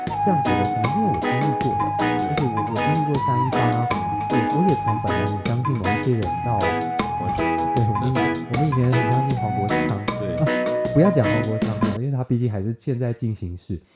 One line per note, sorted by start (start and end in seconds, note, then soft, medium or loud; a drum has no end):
0.07 0.41 G#1 loud
0.07 0.15 A#5 loud
0.07 kick loud
0.07 closed hi-hat medium
0.14 0.49 G#5 loud
0.27 0.35 G#2 medium
0.27 0.35 D#3 medium
0.44 0.63 B1 medium
0.44 0.53 G#3 medium
0.44 0.53 B3 medium
0.44 0.61 B3 medium
0.44 0.60 D#4 loud
0.44 0.54 D#4 medium
0.44 0.62 D#4 loud
0.44 0.61 G#4 medium
0.44 0.62 G#4 medium
0.44 0.61 B4 loud
0.44 0.87 F#5 loud
0.44 closed hi-hat medium
0.44 tambourine medium
0.65 0.73 G#2 medium
0.65 0.73 D#3 medium
0.65 closed hi-hat medium
0.84 1.18 G#1 medium
0.84 1.23 G#5 loud
0.84 kick loud
0.84 cross-stick loud
0.84 closed hi-hat loud
0.84 high woodblock medium
1.03 1.12 G#2 medium
1.03 1.12 D#3 medium
1.21 1.31 G#3 medium
1.21 1.31 B3 medium
1.21 1.38 B3 medium
1.21 1.37 D#4 medium
1.21 1.31 D#4 medium
1.21 1.39 D#4 medium
1.21 1.38 G#4 medium
1.21 1.39 G#4 loud
1.21 1.38 B4 medium
1.21 1.37 G5 medium
1.21 closed hi-hat medium
1.21 tambourine medium
1.37 2.03 G#5 medium
1.41 1.50 G#2 medium
1.41 1.50 D#3 medium
1.41 1.56 D#4 medium
1.41 1.57 G#4 medium
1.41 1.57 B4 medium
1.41 cross-stick medium
1.41 closed hi-hat soft
1.61 1.95 G#1 loud
1.61 kick loud
1.61 closed hi-hat medium
1.80 1.89 G#2 medium
1.80 1.89 D#3 medium
1.80 high woodblock medium
1.99 2.17 A#1 loud
1.99 2.08 G#3 medium
1.99 2.08 B3 medium
1.99 2.15 B3 medium
1.99 2.14 D#4 loud
1.99 2.08 D#4 medium
1.99 2.16 D#4 loud
1.99 2.14 G#4 medium
1.99 2.16 G#4 loud
1.99 2.15 B4 loud
1.99 2.43 F#5 loud
1.99 closed hi-hat medium
1.99 tambourine soft
2.19 2.27 G#2 medium
2.19 2.27 D#3 medium
2.19 closed hi-hat medium
2.38 2.72 G#1 medium
2.38 2.45 A#5 medium
2.38 kick loud
2.38 cross-stick loud
2.38 closed hi-hat loud
2.44 2.69 G#5 loud
2.57 2.66 G#2 medium
2.57 2.66 D#3 medium
2.57 high woodblock medium
2.70 2.78 A#5 medium
2.75 2.94 F#1 loud
2.75 2.85 G#3 medium
2.75 2.92 B3 medium
2.75 2.85 B3 medium
2.75 2.91 D#4 medium
2.75 2.85 D#4 medium
2.75 2.92 D#4 medium
2.75 2.91 G#4 medium
2.75 2.93 G#4 loud
2.75 2.92 B4 loud
2.75 3.17 G#5 loud
2.75 closed hi-hat medium
2.75 tambourine medium
2.95 3.04 G#2 medium
2.95 3.04 D#3 medium
2.95 closed hi-hat medium
3.14 3.49 G#1 loud
3.14 3.55 B5 loud
3.14 kick loud
3.14 closed hi-hat medium
3.34 3.42 G#2 medium
3.34 3.42 D#3 medium
3.52 3.71 B1 medium
3.52 3.62 G#3 medium
3.52 3.62 B3 medium
3.52 3.70 B3 medium
3.52 3.68 D#4 loud
3.52 3.62 D#4 medium
3.52 3.70 D#4 medium
3.52 3.68 G#4 medium
3.52 3.70 G#4 medium
3.52 3.69 B4 loud
3.52 3.94 F#5 loud
3.52 cross-stick medium
3.52 closed hi-hat medium
3.52 tambourine medium
3.72 3.81 G#2 medium
3.72 3.81 D#3 medium
3.72 closed hi-hat medium
3.91 4.26 G#1 medium
3.91 5.58 G#5 loud
3.91 kick loud
3.91 cross-stick loud
3.91 closed hi-hat loud
3.91 high woodblock medium
4.11 4.20 G#2 medium
4.11 4.20 D#3 medium
4.30 4.39 G#3 medium
4.30 4.39 B3 medium
4.30 4.47 B3 medium
4.30 4.45 D#4 medium
4.30 4.39 D#4 medium
4.30 4.47 D#4 medium
4.30 4.45 G#4 medium
4.30 4.48 G#4 medium
4.30 4.46 B4 medium
4.30 closed hi-hat medium
4.30 tambourine medium
4.49 4.59 G#2 medium
4.49 4.59 D#3 medium
4.49 4.64 D#4 medium
4.49 4.65 G#4 medium
4.49 4.65 B4 medium
4.49 closed hi-hat medium
4.69 5.03 G#1 loud
4.69 kick loud
4.69 closed hi-hat medium
4.88 4.97 G#2 medium
4.88 4.97 D#3 medium
4.88 high woodblock medium
5.07 5.25 A#1 loud
5.07 5.17 G#3 medium
5.07 5.24 B3 medium
5.07 5.17 B3 medium
5.07 5.22 D#4 medium
5.07 5.24 D#4 medium
5.07 5.17 D#4 medium
5.07 5.23 G#4 loud
5.07 5.24 G#4 medium
5.07 5.23 B4 loud
5.07 closed hi-hat medium
5.07 tambourine medium
5.26 5.36 G#2 medium
5.26 5.36 D#3 medium
5.26 closed hi-hat medium
5.45 5.80 G#1 loud
5.45 kick loud
5.45 cross-stick loud
5.45 closed hi-hat loud
5.65 5.74 G#2 medium
5.65 5.74 D#3 medium
5.65 high woodblock medium
5.84 6.02 F#1 loud
5.84 5.93 G#3 medium
5.84 6.00 B3 medium
5.84 5.93 B3 medium
5.84 5.99 D#4 medium
5.84 6.00 D#4 medium
5.84 5.93 D#4 medium
5.84 6.00 G#4 loud
5.84 6.01 G#4 medium
5.84 6.00 B4 loud
5.84 5.95 F#5 loud
5.84 closed hi-hat medium
5.84 tambourine medium
6.03 closed hi-hat medium
6.22 6.57 E1 loud
6.22 6.64 G#5 loud
6.22 kick loud
6.22 closed hi-hat medium
6.44 6.51 E2 medium
6.44 6.51 B2 medium
6.60 6.79 G#1 medium
6.60 6.70 G#3 medium
6.60 6.77 B3 medium
6.60 6.70 B3 medium
6.60 6.76 E4 loud
6.60 6.78 E4 medium
6.60 6.70 E4 medium
6.60 6.76 G#4 medium
6.60 6.78 G#4 loud
6.60 6.77 B4 loud
6.60 6.69 G#5 medium
6.60 closed hi-hat medium
6.60 tambourine medium
6.68 7.03 F#5 loud
6.81 6.90 E2 medium
6.81 6.90 B2 medium
6.81 closed hi-hat medium
6.99 7.34 E1 medium
6.99 7.39 G#5 loud
6.99 kick loud
6.99 cross-stick loud
6.99 closed hi-hat loud
6.99 high woodblock medium
7.20 7.28 E2 medium
7.20 7.28 B2 medium
7.37 7.47 G#3 medium
7.37 7.54 B3 medium
7.37 7.47 B3 medium
7.37 7.53 E4 medium
7.37 7.54 E4 medium
7.37 7.47 E4 medium
7.37 7.53 G#4 medium
7.37 7.55 G#4 loud
7.37 7.54 B4 medium
7.37 8.12 G#5 medium
7.37 closed hi-hat medium
7.37 tambourine medium
7.57 7.66 E2 medium
7.57 7.66 B2 medium
7.57 7.73 E4 medium
7.57 7.73 G#4 medium
7.57 7.73 B4 medium
7.57 closed hi-hat medium
7.77 8.11 E1 loud
7.77 kick loud
7.77 closed hi-hat medium
7.95 8.05 E2 medium
7.95 8.05 B2 medium
7.95 high woodblock medium
8.15 8.33 F#1 medium
8.15 8.24 G#3 medium
8.15 8.31 B3 medium
8.15 8.24 B3 medium
8.15 8.30 E4 loud
8.15 8.31 E4 medium
8.15 8.24 E4 medium
8.15 8.31 G#4 medium
8.15 8.32 G#4 loud
8.15 8.31 B4 loud
8.15 8.26 F#5 medium
8.15 closed hi-hat medium
8.15 tambourine medium
8.35 8.44 E2 medium
8.35 8.44 B2 medium
8.35 closed hi-hat medium
8.54 8.88 E1 medium
8.54 8.64 F#5 medium
8.54 kick loud
8.54 cross-stick loud
8.54 closed hi-hat loud
8.72 8.82 E2 medium
8.72 8.82 B2 medium
8.72 high woodblock medium
8.91 9.10 A#1 loud
8.91 9.01 G#3 medium
8.91 9.08 B3 medium
8.91 9.01 B3 medium
8.91 9.08 E4 loud
8.91 9.08 E4 medium
8.91 9.01 E4 medium
8.91 9.08 G#4 medium
8.91 9.09 G#4 loud
8.91 9.08 B4 loud
8.91 closed hi-hat medium
8.91 tambourine medium
8.96 9.33 G#5 loud
9.11 9.20 E2 medium
9.11 9.20 B2 medium
9.11 closed hi-hat medium
9.30 9.65 B1 loud
9.30 9.38 G#5 loud
9.30 kick loud
9.30 closed hi-hat medium
9.37 9.70 F#5 loud
9.50 9.58 B2 medium
9.68 9.87 D#2 medium
9.68 9.85 F#3 medium
9.68 9.78 F#3 medium
9.68 9.78 B3 medium
9.68 9.86 B3 loud
9.68 9.85 D#4 loud
9.68 9.78 D#4 medium
9.68 9.86 D#4 loud
9.68 9.85 F#4 medium
9.68 9.85 B4 loud
9.68 9.79 F#5 loud
9.68 closed hi-hat medium
9.68 tambourine medium
9.89 9.97 B2 medium
9.89 closed hi-hat medium
10.08 10.42 B1 medium
10.08 11.97 D#5 loud
10.08 kick loud
10.08 cross-stick loud
10.08 closed hi-hat loud
10.08 high woodblock medium
10.28 10.36 B2 medium
10.46 10.62 F#3 medium
10.46 10.55 F#3 medium
10.46 10.62 B3 medium
10.46 10.55 B3 medium
10.46 10.55 D#4 medium
10.46 10.62 D#4 medium
10.46 10.63 D#4 loud
10.46 10.62 F#4 medium
10.46 10.62 B4 loud
10.46 closed hi-hat medium
10.46 tambourine medium
10.66 10.75 B2 medium
10.66 10.81 D#4 medium
10.66 10.81 F#4 medium
10.66 10.81 B4 medium
10.66 cross-stick medium
10.66 closed hi-hat medium
10.85 11.19 B1 loud
10.85 kick loud
10.85 closed hi-hat medium
11.05 11.13 B2 medium
11.05 high woodblock medium
11.23 11.41 C#2 medium
11.23 11.39 F#3 medium
11.23 11.32 F#3 medium
11.23 11.32 B3 medium
11.23 11.40 B3 medium
11.23 11.38 D#4 loud
11.23 11.40 D#4 loud
11.23 11.33 D#4 medium
11.23 11.39 F#4 medium
11.23 11.39 B4 loud
11.23 closed hi-hat medium
11.23 tambourine medium
11.43 11.52 B2 medium
11.43 closed hi-hat medium
11.62 11.96 B1 medium
11.62 kick loud
11.62 snare medium
11.81 11.90 B2 medium
11.81 snare medium
11.81 high woodblock medium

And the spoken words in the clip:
这样觉得？可能是因为我经历过了，对，就是我我经历过三一八，我我也从本来很相信某一些人到完全，啊、对我们 我们以前很相信黄国昌，对。啊，不要讲黄国昌哈，因为他毕竟还是现在进行式。